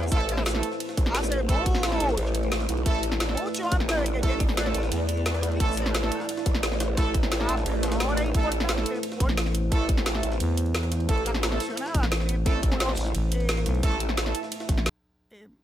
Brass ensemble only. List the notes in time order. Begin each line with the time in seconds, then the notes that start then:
0.12 A3 E4 A4
0.54 A3 E4 A4
1.49 A3 E4 A4
1.92 A3 E4 A4
2.86 A3 E4 A4
3.29 A3 E4 A4
4.23 A3 E4 A4
4.66 A3 E4 A4
5.60 A3 E4 A4
6.03 A3 E4 A4
6.97 A3 E4 A4
7.40 A3 E4 A4
8.35 A3 E4 A4
8.77 A3 E4 A4
9.72 A3 E4 A4
10.15 A3 E4 A4
11.09 A3 E4 A4
11.52 A3 E4 A4
12.46 A3 E4 A4
13.83 A3 E4 A4
14.26 A3 E4 A4